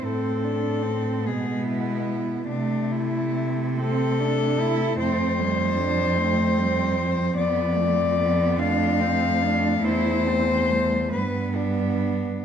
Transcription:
X:1
M:6/8
L:1/8
Q:3/8=49
K:Flyd
V:1 name="Cello"
A3 ^G E2 | D E2 A3 | c6 | d3 f3 |
c3 B D2 |]
V:2 name="Cello"
C D C B,3 | A,3 C D E | C A, D C3 | B, A, B, D C D |
E C G, B,3 |]
V:3 name="Cello" clef=bass
C3 ^G,3 | A,3 A,3 | A, G, F, A, G, F,- | F,3 A,3- |
A,3 G,3 |]
V:4 name="Cello" clef=bass
A,,3 B,,3 | C,6 | F,,6 | F,,6 |
E,,3 G,,3 |]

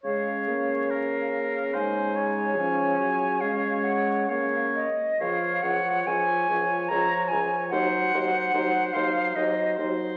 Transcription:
X:1
M:3/4
L:1/8
Q:1/4=72
K:Db
V:1 name="Flute"
f2 f2 a2 | a2 f g f e | f g a2 b a | g3 f e z |]
V:2 name="Oboe"
d2 B2 c d- | d4 d z | d d d d d d | c c c c c c |]
V:3 name="Clarinet"
D4 E2 | D2 D2 D z | F F F F F F | E E E E E E |]
V:4 name="French horn" clef=bass
A, B,3 A,2 | F, G, A,2 B, z | F, F, F, F, F, F, | G, G, G, G, G, G, |]
V:5 name="Bassoon" clef=bass
D,6- | D,4- D, z | D,, D,, D,, D,, D,, D,, | E,, E,, E,, E,, E,, E,, |]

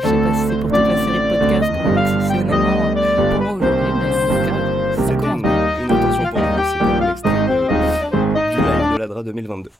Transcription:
X:1
M:4/4
L:1/16
Q:1/4=134
K:Cm
V:1 name="Bandoneon"
=A4 c2 d8 e2- | e f3 g2 e4 d4 =B2 | c12 z2 [Dd]2 | [K:Eb] [Ee]4 [Gg]3 [Ff] [Ee]2 [Gg]4 [Ff]2 |
[Ee]2 [Cc]2 [Ee]3 [Dd] [Cc]2 [Ee]4 [Dd]2 |]
V:2 name="Grand piano" clef=bass
[D,,D,=A,C^F]6 [=A,,,=A,,D,A,CF]6 [D,,D,A,CF]2 z/2 =E,,/2 =F,,/2 ^F,,/2 | [G,,,G,,D,G,=B,G]6 [D,,D,G,B,G]6 [G,,,G,,D,G,B,G]2 z2 | [C,,C,E,B,CG]6 [G,,,G,,E,B,CG]6 [C,,C,E,B,CG]2 z2 | [K:Eb] [E,,E,G,B,G]2 z2 [B,,,B,,E,G,B,G]2 z2 [E,,E,G,B,G]2 z2 [B,,,B,,E,G,B,G]2 z2 |
[A,,,A,,E,A,CA]2 z2 [E,,,E,,E,A,CA]2 z2 [A,,,A,,E,A,CA]2 z2 [E,,,E,,E,A,CA]2 z2 |]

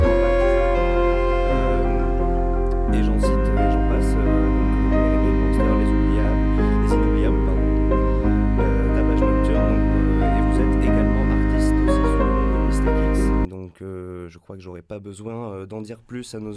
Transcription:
X:1
M:4/4
L:1/16
Q:1/4=90
K:Ab
V:1 name="Marimba"
F z g F g c F z F f c F f g F z | z16 | z16 | z16 |
z16 |]
V:2 name="Violin"
d4 c8 z4 | E16- | E16 | E16- |
E16 |]
V:3 name="Grand piano"
z16 | z2 c2 f4 e4 e4 | c6 A2 B6 c2 | z2 B4 c2 e4 f4 |
e6 d B c4 B4 |]
V:4 name="Grand piano" clef=bass
F,, F G F F, F G F C, F G F F, F G F | A,,2 G,2 E2 G,2 E,2 G,2 E2 G,2 | A,,2 E,2 E2 A,2 E,2 G,2 E2 G,2 | A,,2 G,2 E2 G,2 A,,2 E,2 E2 G,2 |
A,,2 E,2 E2 G,2 A,,2 E,2 E2 G,2 |]
V:5 name="Cello"
F12- F2 z2 | C16- | C16 | C16- |
C16 |]
V:6 name="Sub bass" clef=bass
F,,,16 | A,,,16- | A,,,16 | A,,,16- |
A,,,16 |]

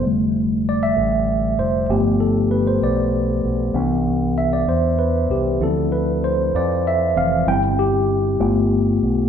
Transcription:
X:1
M:6/8
L:1/16
Q:3/8=65
K:C
V:1 name="Tine electric piano"
z4 d e4- e c2 | G2 A2 B c d4 z2 | z4 e d c2 B2 G2 | A2 B2 c2 d2 e2 f2 |
g2 G6 z4 |]
V:2 name="Tine electric piano"
[D,G,A,]12 | [F,A,B,]2 z8 z2 | [E,B,D]2 z8 z2 | [F,CE]6 z4 [E,F,C]2 |
[G,CE]2 z4 [A,B,F]6 |]
V:3 name="Fingered electric bass" clef=bass
F,,,6 A,,,4 F,,,2 | G,,,6 B,,,4 B,,,2 | C,,6 E,,4 C,,2 | D,,6 F,,4 F,,,2 |
G,,,6 G,,,4 B,,,2 |]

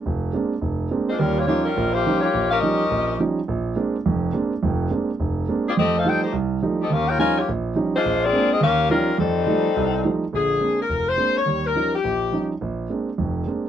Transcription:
X:1
M:4/4
L:1/8
Q:"Swing" 1/4=210
K:Eblyd
V:1 name="Saxophone section"
z6 z [_A,DFc] | [G,_DFB] [B,FG_d] [B,FGd] [G,DFB]2 [B,FGc]2 [B,FGd]- | [B,FG_d] [_DGBf] [DGBe]4 z2 | z8 |
z6 z [CF_Ad] | [CGAe] [EAcf] [EAcg] [A,EGc] z3 [CGAe] | [_DGBf] [FB_dg] [FBd_a] [B,FGd] z3 [_A,=DFc]- | [_A,DFc] [CF_Ad]2 [CFAe] [_DGBf]2 [G,DFB]2 |
[G,CEA]6- [G,CEA] z | [K:Bbmix] A3 B2 c2 _d- | _d B2 G4 z | z8 |]
V:2 name="Grand piano" clef=bass
F,,,2 [_A,B,CD] z F,,,2 [A,B,CD] z | [E,,G,]2 [F,G,_DE] z B,,,2 [F,G,DE] z | B,,,2 [F,G,_DE] z B,,,2 [F,G,DE] z | B,,,2 [_A,B,CD] z [F,,,F,,]2 [A,B,CD] z |
[F,,,F,,]2 [_A,B,CD] z F,,,2 [A,B,CD] z | [F,,A,]2 [F,G,A,E] z C,,2 [F,G,A,E] z | E,,2 [F,G,_DE] z B,,,2 [F,G,DE] z | B,,,2 [_A,B,CD] z E,,2 [F,G,_DE] z |
F,,2 [F,G,A,E] z C,,2 [F,G,A,E] z | [K:Bbmix] [B,,,D,]2 [A,B,CD] z F,,,2 [A,B,CD] z | [E,,G,]2 [F,G,_DE] z B,,,2 [F,G,DE] z | B,,,2 [A,B,CD] z [F,,,F,,]2 [A,B,CD] z |]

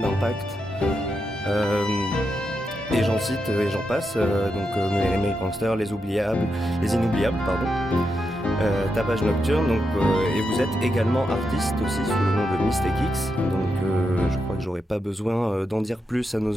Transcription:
X:1
M:4/4
L:1/16
Q:1/4=115
K:F
V:1 name="Violin"
d4 e2 f2 g4 =b4 | c4 d2 e2 c6 e2 | f12 z4 | [K:Fm] z16 |
z12 b c' =b2- | =b3 z12 z | z16 |]
V:2 name="Bandoneon"
z16 | z16 | z16 | [K:Fm] z4 C2 E2 F2 G2 F2 A2 |
E2 G2 F2 E2 E4 z4 | z4 =E2 F2 G2 =B2 =A2 G2- | G6 z8 z2 |]
V:3 name="String section"
[DG=B]2 z4 [DGB]2 z8 | [CEB]2 z4 [CEB]2 z8 | [CFA]2 z4 [CFA]2 z8 | [K:Fm] [CFA]6 [CFA]6 [CFA]2 z2 |
[CEA]6 [CEA]6 [CEA]2 z2 | [=B,FG]6 [B,FG]6 [B,FG]2 z2 | [C=EG]6 [CEG]6 [CEG]2 z2 |]
V:4 name="Nylon-string guitar"
[=B,,D,G,=B,G]2 z4 [B,,D,G,B,G]2 z8 | [C,E,B,CE]2 z4 [C,E,B,CE]2 z8 | [C,F,A,CF]2 z4 [C,F,A,CF]2 z8 | [K:Fm] [C,F,A,CF]2 z4 [C,F,A,CF]2 z4 [C,F,A,CF]2 z2 |
[E,A,CEA]2 z4 [E,A,CEA]2 z4 [E,A,CEA]2 z2 | [G,=B,F]2 z4 [G,B,F]2 z4 [G,B,F]2 z2 | [C,=E,G,C=E]2 z4 [C,E,G,CE]2 z4 [C,E,G,CE]2 z2 |]
V:5 name="Double bass" clef=bass
G,,,2 z4 D,,2 z8 | C,,2 z4 G,,,2 z8 | F,,2 z4 C,,2 z8 | [K:Fm] F,,6 C,,6 F,,2 z2 |
A,,,6 E,,6 A,,,2 z2 | G,,,6 =D,,6 G,,,2 z2 | C,,6 G,,,6 C,,2 z2 |]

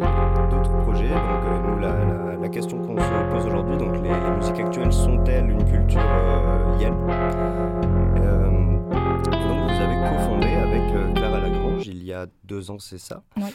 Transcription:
X:1
M:4/4
L:1/16
Q:"Swing 16ths" 1/4=81
K:Fm
V:1 name="Clean electric guitar"
z16 | z16 | z16 | z2 =E2 F4 A4 G4 |]
V:2 name="Tine electric piano"
[F,FGA]6 [F,FGA]8- [F,FGA]2 | [F,FAd]6 [F,FA=e]8- [F,FAe]2 | [F,FAd]6 [F,FA=e]8- [F,FAe]2 | [F,CGA]6 [F,A,Fg]8- [F,A,Fg]2 |]
V:3 name="Upright bass" clef=bass
F,,,6 G,,,4 G,,, z4 z | F,,,8 z2 F,,,4 F,,,2- | F,,,4- F,,, F,,,3 G,,,2 F,,,4 G,,, z | F,,,8 F,,,6- F,,, z |]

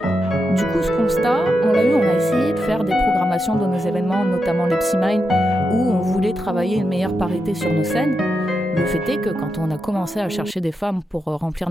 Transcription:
X:1
M:3/4
L:1/16
Q:1/4=103
K:C#m
V:1 name="Harp"
e2 c2 B2 A2 c2 B2 | c2 e2 d2 e2 f3 z | z4 B2 c2 e4 | f8- f2 z2 |
z4 ^B2 c2 d2 B2 | c8 z4 |]
V:2 name="Felt piano" clef=bass
F,,2 C,2 E,4 A,2 C,2 | G,,2 E,2 G,,2 D,2 ^B,4 | C,2 G,2 B,4 E2 G,2 | F,,2 C,2 F,4 ^A,2 C,2 |
G,,2 E,2 G,,2 D,2 F,4 | C,2 G,2 C4 E2 G,2 |]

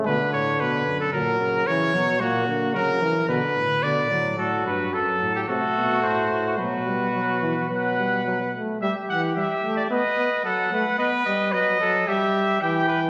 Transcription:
X:1
M:4/4
L:1/16
Q:1/4=111
K:Bm
V:1 name="Trumpet"
z16 | z16 | [K:Em] A2 B2 A3 G A4 c4 | B8 f6 z2 |
e2 f2 e3 d ^d4 f4 | B4 ^d4 e4 g4 |]
V:2 name="Trumpet"
B2 c2 B3 A ^A4 c4 | F4 ^A4 B4 d4 | [K:Em] F4 A4 F8 | F8 B6 z2 |
G8 B4 A2 B2 | ^d2 d2 B2 A2 G4 G2 B2 |]
V:3 name="Trombone" clef=bass
D,8 F,4 E,2 F,2 | ^A,2 A,2 F,2 E,2 D,2 z2 D,2 F,2 | [K:Em] F,8 A,8 | F,2 G,2 F,2 E,2 F,2 G,2 F,2 A,2 |
G,2 E,2 G,2 A,2 B,2 B,2 F,2 A,2 | B,2 G,2 F,2 F,2 G,4 E,4 |]
V:4 name="Bass trombone" clef=bass
B,,2 A,,2 B,,2 F,,2 ^A,,2 C,2 C,2 B,,2 | ^A,,2 D,2 C,2 C,2 B,,2 =A,,2 B,,2 A,,2 | [K:Em] A,,2 G,,2 F,,2 A,,2 C,2 B,,2 A,,2 A,,2 | B,,8 B,,6 z2 |
z16 | z16 |]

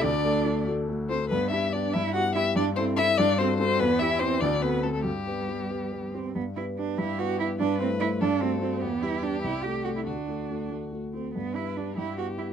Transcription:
X:1
M:6/8
L:1/16
Q:3/8=96
K:G
V:1 name="Violin"
d6 z4 c2 | B2 e2 d2 e2 f2 e2 | d2 c2 e2 d2 c2 c2 | B2 e2 c2 d2 B2 A A |
G8- G2 z2 | z6 G6 | B6 A6 | G12 |
F8- F z3 | B6 G6 |]
V:2 name="Grand piano"
D,,2 [A,FA]2 [A,FA]2 [A,FA]2 [A,FA]2 [A,FA]2 | G,,2 [B,DG]2 [B,DG]2 G,,2 [B,EG]2 [B,EG]2 | G,,2 [CEA]2 [CEA]2 G,,2 [CFA]2 [CFA]2 | E,,2 [B,EG]2 [B,EG]2 D,,2 [CFA]2 [CFA]2 |
G,,2 [B,GB]2 [B,GB]2 [B,GB]2 [B,GB]2 [B,GB]2 | G,,2 [B,GB]2 [B,GB]2 G,,2 [B,EB]2 [B,EB]2 | G,,2 [A,Ec]2 [A,Ec]2 G,,2 [A,Fc]2 [A,Fc]2 | E,,2 [G,GB]2 [G,GB]2 C,,2 [A,GA]2 [A,GA]2 |
D,,2 [A,FA]2 [A,FA]2 [A,FA]2 [A,FA]2 [A,FA]2 | G,,2 [B,DG]2 [B,DG]2 G,,2 [B,EG]2 [B,EG]2 |]
V:3 name="Cello"
D6 z4 C2 | B,2 E2 D2 E2 F2 E2 | D2 C2 E2 D2 C2 C2 | B,2 E2 C2 D2 B,2 A, A, |
G,8- G,2 C2 | B,2 E2 D2 E2 F2 E2 | D2 C2 E2 D2 C2 C2 | B,2 E2 D2 E2 G2 F E |
D6 z4 C2 | B,2 E2 D2 E2 F2 E2 |]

